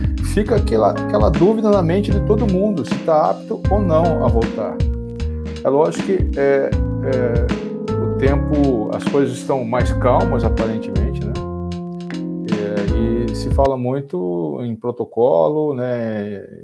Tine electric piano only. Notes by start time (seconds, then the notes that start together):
Already playing: G#3 C4 C#4 D#4
0.57 G#3 B3 C#4 G#4
0.96 C#4 C#5
2.11 F3 C4 D#4 C5
3.65 F#3 A#3 C4 C#4 C5
4.03 A#3 A#4
5.96 G#3 C4 C#4 D#4
6.72 E3 B3 C#4 B4
7.05 B4
7.11 A3 A4
7.50 G#3 G#4
7.88 A3 A4
8.26 F3 C#4 D#4 C5 C#5
9.74 C#5
9.80 F#3 A#3 C4 C#4 C5
10.19 A#3 A#4
10.96 F3 F4
11.35 F3 F4
12.12 F3 C4 D#4
12.87 A2 A3 C#4 G#4
12.91 B4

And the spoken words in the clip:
fica aquela, aquela dúvida na mente de todo mundo se está apto ou não a voltar. É lógico que o tempo, as coisas estão mais calmas, aparentemente, né? É, e se fala muito em protocolo, né?